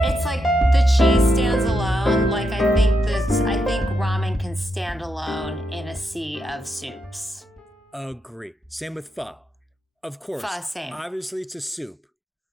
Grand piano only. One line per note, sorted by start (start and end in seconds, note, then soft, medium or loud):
0.00 0.42 E5 medium
0.45 0.94 F5 medium
0.99 1.65 G3 medium
0.99 1.65 A3 medium
0.99 1.65 C4 medium
0.99 1.66 E4 medium
0.99 1.49 E5 medium
1.49 1.51 B4 medium
1.53 2.05 C5 medium
2.05 2.20 G3 medium
2.05 2.20 A3 medium
2.05 2.20 C4 medium
2.05 2.20 E4 medium
2.05 2.56 C5 medium
2.59 2.74 G3 medium
2.59 2.74 A3 medium
2.59 2.74 C4 medium
2.59 2.74 G4 medium
2.59 3.09 D#5 medium
3.09 3.11 C#5 medium
3.13 3.62 D5 medium
3.29 3.62 A3 medium
3.29 3.62 A#3 medium
3.29 3.62 D4 medium
3.29 3.62 F4 medium
3.66 4.32 C5 medium
5.27 5.93 A3 medium
5.27 5.93 C4 medium
5.27 5.93 D4 medium
5.27 5.93 G4 medium
6.34 6.83 A3 medium
6.34 6.83 C4 medium
6.34 6.83 D4 medium
6.34 6.83 G4 medium
6.87 7.01 A3 medium
6.87 7.01 C4 medium
6.87 7.02 D4 medium
6.87 7.02 G4 medium
6.87 7.03 F5 loud
7.04 7.39 D5 medium
7.41 7.57 A4 medium
7.58 8.07 G#4 medium
9.00 9.15 A3 medium
9.00 9.15 C4 medium
9.00 9.16 D4 medium
9.00 9.16 G4 medium